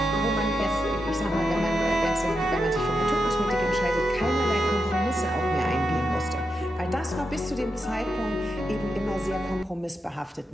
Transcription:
0.00 1.36 G#1 medium
0.00 1.35 G#2 medium
0.00 0.26 D#3 medium
0.00 0.13 G#3 medium
0.00 4.20 G#3 medium
0.00 1.32 C#4 loud
0.00 1.07 D#4 medium
0.00 1.32 D#4 medium
0.00 0.84 G#4 medium
0.00 0.37 B4 medium
0.00 4.20 B4 medium
0.00 0.59 D#5 medium
0.13 0.51 G#3 medium
0.37 0.75 B4 medium
0.59 0.99 D#5 medium
0.84 1.23 G#4 medium
1.07 1.32 D#4 medium
1.32 4.23 E1 medium
1.32 2.72 E2 medium
1.32 2.38 E4 loud
1.32 7.10 F#4 medium
1.56 1.95 G#3 medium
1.81 2.19 B4 medium
2.05 2.43 F#5 medium
2.29 2.67 G#4 medium
2.39 2.60 F#4 medium
2.52 2.91 F#4 medium
2.58 2.77 A4 medium
2.76 3.15 B2 medium
2.76 3.51 G#4 loud
3.01 3.39 G#3 medium
3.25 3.63 B4 medium
3.48 4.19 B4 loud
3.48 3.87 F#5 medium
3.72 4.11 G#4 medium
3.98 4.21 F#4 medium
4.20 5.62 D#2 medium
4.20 7.14 D#2 medium
4.20 9.63 F#3 medium
4.20 4.95 G#4 loud
4.20 7.08 B4 medium
4.44 4.83 F#3 medium
4.68 5.07 B4 medium
4.92 7.11 F#4 medium
4.92 5.31 F#5 medium
5.17 5.56 F#4 soft
5.41 5.80 F#3 soft
5.64 7.06 D#2 medium
5.89 6.28 D#3 soft
6.13 6.52 B4 soft
6.38 6.77 F#5 medium
6.61 7.01 F#4 soft
6.87 7.11 F#3 soft
7.10 9.63 F#1 medium
7.10 8.54 F#2 medium
7.10 9.63 F#4 medium
7.10 9.63 A4 soft
7.36 7.75 F#3 soft
7.60 7.99 A4 soft
7.83 8.59 D#4 medium
7.83 8.23 F#5 soft
8.07 8.47 F#4 soft
8.32 8.71 F#3 soft
8.57 8.96 C#3 soft
8.57 9.63 C#4 medium
8.82 9.21 F#3 soft
9.06 9.46 A4 soft
9.31 9.63 F#5 soft
9.55 9.63 F#4 soft

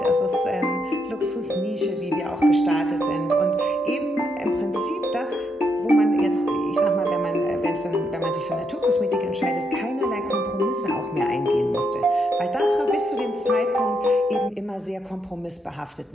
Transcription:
0.00 0.32 A4 medium
0.00 0.33 G5 medium
0.05 0.62 B4 medium
0.05 0.34 B5 medium
0.33 0.62 A4 medium
0.33 0.47 G5 medium
0.62 1.81 C4 medium
0.62 2.08 C6 medium
0.92 2.10 E4 medium
1.21 1.80 G4 medium
1.50 2.41 C5 medium
1.81 2.41 G4 medium
2.11 2.41 E4 medium
2.11 2.40 A5 medium
2.42 3.59 D4 medium
2.42 2.69 G5 medium
2.71 3.87 E4 medium
2.71 3.01 B5 medium
3.01 3.58 C5 medium
3.01 3.28 C6 medium
3.30 4.17 D5 medium
3.30 3.44 D6 medium
3.59 4.17 C5 medium
3.59 4.19 C6 loud
3.88 4.16 E4 medium
4.17 5.31 C4 medium
4.17 4.44 A5 medium
4.46 5.60 F4 medium
4.46 4.59 B5 medium
4.74 5.31 A4 medium
4.74 5.63 C6 medium
5.03 5.89 C5 medium
5.32 5.89 A4 medium
5.61 5.89 F4 medium
5.61 5.90 A5 medium
5.89 7.05 D4 medium
5.89 6.19 G5 medium
6.19 7.34 F4 medium
6.19 6.48 B5 medium
6.47 7.04 A4 medium
6.47 6.77 C6 medium
6.76 7.64 D5 medium
6.76 6.90 D6 medium
7.05 7.64 A4 medium
7.05 7.66 C6 medium
7.35 7.64 F4 medium
7.64 8.82 E4 medium
7.64 7.95 A5 medium
7.93 8.82 G4 medium
7.93 8.24 B5 medium
8.22 8.82 C5 medium
8.22 8.78 C6 medium
8.52 8.82 E5 medium
8.83 9.42 B4 medium
8.83 8.97 B5 medium
9.12 9.42 G4 medium
9.12 9.26 A5 medium
9.42 10.60 C4 medium
9.42 9.70 G5 medium
9.72 10.87 E4 medium
9.72 10.01 B5 medium
10.01 10.59 G4 medium
10.01 10.16 C6 medium
10.30 11.17 C5 medium
10.30 10.59 D6 medium
10.60 11.17 G4 medium
10.60 10.90 C6 medium
10.88 11.17 E4 medium
10.88 11.19 A5 medium
11.17 12.31 F4 medium
11.17 11.45 G#5 medium
11.46 12.58 G#4 medium
11.46 11.76 B5 medium
11.74 12.31 C5 medium
11.74 12.57 C6 medium
12.03 12.88 F5 medium
12.32 12.88 C5 medium
12.60 12.88 G#4 medium
12.60 12.74 G#5 medium
12.88 14.04 G4 medium
12.88 13.19 G5 medium
13.17 14.32 A4 medium
13.17 13.32 B5 medium
13.46 14.03 B4 medium
13.46 13.78 D6 medium
13.75 14.34 G5 medium
13.75 14.06 C6 medium
14.04 14.50 B4 medium
14.04 14.19 B5 medium
14.33 14.50 A4 medium
14.33 14.50 G5 medium

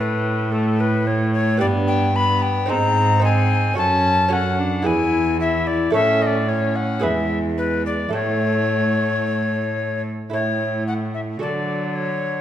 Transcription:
0.00 1.57 A2 medium
0.00 1.63 A2 medium
0.00 0.50 A3 medium
0.00 1.55 A3 soft
0.00 1.56 C#4 soft
0.00 1.56 E4 soft
0.00 0.53 B4 medium
0.52 1.05 A3 medium
0.52 0.82 A4 medium
0.80 1.09 B4 loud
1.07 1.62 A3 medium
1.07 1.33 C#5 medium
1.34 1.60 C#5 loud
1.57 2.65 G2 medium
1.57 2.72 G2 medium
1.57 2.64 B3 medium
1.57 2.15 B3 medium
1.57 2.65 G4 soft
1.57 1.66 D5 loud
1.88 2.17 G5 medium
2.15 2.71 B3 medium
2.15 2.44 B5 loud
2.42 2.72 G5 loud
2.66 3.74 G#2 medium
2.66 3.18 C4 medium
2.66 3.20 D#4 medium
2.66 3.21 C5 medium
2.70 3.77 G#2 medium
2.70 3.24 C4 medium
2.70 3.24 A#5 loud
3.20 3.73 C4 medium
3.20 3.75 D#4 medium
3.20 3.75 C5 medium
3.24 3.77 C4 medium
3.24 3.77 G#5 loud
3.74 4.27 C#4 soft
3.74 4.29 F#4 medium
3.74 4.29 A4 medium
3.74 4.34 A5 loud
3.78 4.82 F#2 medium
3.78 4.87 F#2 medium
3.78 4.31 C#4 medium
4.29 4.82 C#4 medium
4.29 4.61 C#4 medium
4.29 4.83 F#4 medium
4.29 4.84 A4 medium
4.33 4.88 F#5 loud
4.59 4.87 D4 medium
4.82 5.94 E2 medium
4.82 5.89 E4 medium
4.82 5.40 E4 medium
4.82 5.90 G#4 soft
4.82 5.91 B4 medium
4.82 5.40 G#5 loud
4.87 5.91 E2 medium
5.40 5.93 E4 medium
5.40 5.69 E5 loud
5.67 5.93 D5 medium
5.90 6.99 A2 medium
5.90 6.98 E4 medium
5.90 6.99 A4 medium
5.90 6.99 C#5 soft
5.90 6.24 E5 loud
5.94 7.05 A2 medium
5.94 6.48 C#4 medium
6.22 6.28 D#5 medium
6.27 6.50 D5 loud
6.48 7.04 C#4 medium
6.48 6.77 C#5 medium
6.76 7.05 F#5 medium
7.00 8.09 E2 medium
7.00 7.57 G#3 medium
7.00 8.08 E4 medium
7.00 8.08 G#4 medium
7.00 8.09 B4 soft
7.00 7.39 E5 medium
7.04 8.12 E2 medium
7.58 8.12 G#3 medium
7.58 7.83 B4 medium
7.86 8.13 D5 medium
8.09 10.09 A2 medium
8.09 10.27 E4 soft
8.09 10.28 A4 soft
8.13 10.09 A2 medium
8.13 10.09 A3 medium
8.13 10.02 C#5 loud
10.30 11.38 A2 medium
10.30 11.38 A2 soft
10.30 11.43 A3 medium
10.30 11.37 E4 soft
10.30 11.38 A4 soft
10.30 10.84 C#5 medium
10.87 10.94 F#5 medium
11.14 11.20 E5 medium
11.39 12.40 D3 medium
11.39 12.40 D3 soft
11.39 12.40 F#3 medium
11.39 12.40 F#4 soft
11.39 12.40 A4 soft
11.39 11.97 D5 medium
11.96 12.40 C#5 medium

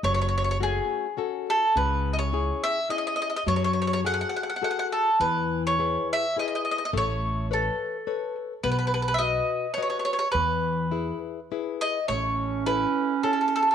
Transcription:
0.03 0.78 F#1 medium
0.03 0.59 F#3 medium
0.03 0.12 C#5 medium
0.14 0.20 C#5 medium
0.21 0.27 C#5 medium
0.29 0.36 C#5 medium
0.38 0.43 C#5 medium
0.44 0.50 C#5 medium
0.51 0.57 C#5 medium
0.60 1.07 A3 soft
0.60 1.06 C#4 soft
0.60 1.06 F#4 soft
0.60 1.46 G#4 medium
1.17 1.63 C#4 soft
1.17 1.63 F#4 soft
1.17 1.64 A4 soft
1.50 1.76 A4 medium
1.75 2.49 C#2 medium
1.75 2.31 C#3 medium
1.75 2.13 B4 medium
2.13 2.18 D#5 medium
2.19 2.64 C#5 medium
2.33 2.78 C#4 soft
2.33 2.78 E4 soft
2.33 2.79 G#4 medium
2.64 2.88 E5 medium
2.89 3.35 C#4 soft
2.89 3.36 E4 soft
2.89 3.36 G#4 soft
2.89 2.97 D#5 medium
2.98 3.06 D#5 medium
3.07 3.14 D#5 medium
3.16 3.21 D#5 medium
3.22 3.29 D#5 medium
3.30 3.35 D#5 medium
3.36 3.43 D#5 medium
3.47 4.21 F#2 medium
3.47 4.02 F#3 medium
3.47 3.55 C#5 medium
3.56 3.63 C#5 medium
3.64 3.72 C#5 medium
3.73 3.80 C#5 soft
3.82 3.86 C#5 medium
3.87 3.92 C#5 medium
3.93 4.00 C#5 medium
4.05 4.51 F#4 soft
4.05 4.51 G#4 soft
4.05 4.51 A4 soft
4.05 4.13 F#5 medium
4.14 4.20 F#5 medium
4.21 4.28 F#5 medium
4.29 4.35 F#5 medium
4.37 4.42 F#5 soft
4.43 4.48 F#5 soft
4.50 4.55 F#5 medium
4.56 4.63 F#5 soft
4.62 5.08 F#4 soft
4.62 5.09 G#4 soft
4.62 5.09 A4 soft
4.62 4.69 F#5 medium
4.71 4.78 F#5 soft
4.79 4.87 F#5 medium
4.92 5.18 A4 medium
5.20 5.95 E2 medium
5.20 5.77 E3 medium
5.20 5.62 B4 medium
5.67 6.08 C#5 medium
5.79 6.25 E4 soft
5.79 6.25 G#4 soft
5.79 6.25 B4 soft
6.13 6.36 E5 medium
6.36 6.82 E4 soft
6.36 6.83 G#4 soft
6.36 6.83 B4 soft
6.36 6.45 D#5 medium
6.48 6.54 D#5 soft
6.55 6.61 D#5 medium
6.65 6.70 D#5 medium
6.71 6.76 D#5 medium
6.78 6.83 D#5 soft
6.85 6.90 D#5 medium
6.93 7.67 A1 medium
6.93 7.48 A3 medium
6.97 7.48 C#5 medium
7.51 7.96 A4 soft
7.51 8.35 A4 medium
7.51 7.96 B4 soft
7.51 7.96 C#5 soft
8.07 8.52 A4 soft
8.07 8.52 B4 soft
8.07 8.52 C#5 soft
8.64 9.38 B1 medium
8.64 9.19 B3 medium
8.64 8.70 B4 medium
8.71 8.77 B4 medium
8.79 8.86 B4 medium
8.87 8.93 B4 medium
8.94 9.01 B4 medium
9.02 9.07 B4 soft
9.08 9.14 B4 medium
9.14 9.20 E5 medium
9.18 9.66 F#4 soft
9.18 9.66 B4 soft
9.18 9.73 D#5 medium
9.18 9.66 D#5 soft
9.74 10.23 F#4 soft
9.74 10.23 B4 soft
9.74 9.81 C#5 medium
9.78 10.23 D#5 soft
9.83 9.89 C#5 medium
9.90 9.98 C#5 soft
9.99 10.04 C#5 soft
10.05 10.12 C#5 medium
10.13 10.18 C#5 medium
10.19 10.28 C#5 medium
10.32 11.10 E2 medium
10.32 10.90 E3 medium
10.32 11.18 B4 medium
10.91 11.38 E4 soft
10.91 11.39 G#4 soft
10.91 11.39 B4 soft
11.52 11.98 E4 soft
11.52 11.98 G#4 soft
11.52 11.98 B4 soft
11.81 12.08 D#5 medium
12.08 12.84 A1 medium
12.08 12.66 A3 medium
12.08 13.75 C#4 medium
12.08 12.66 C#5 medium
12.66 13.12 E4 soft
12.66 13.13 A4 soft
12.66 13.20 B4 medium
12.66 13.13 C#5 soft
13.23 13.69 E4 soft
13.23 13.31 A4 medium
13.23 13.70 A4 soft
13.23 13.70 C#5 soft
13.33 13.40 A4 soft
13.41 13.47 A4 soft
13.48 13.54 A4 soft
13.56 13.61 A4 medium
13.63 13.69 A4 medium
13.71 13.75 A4 medium

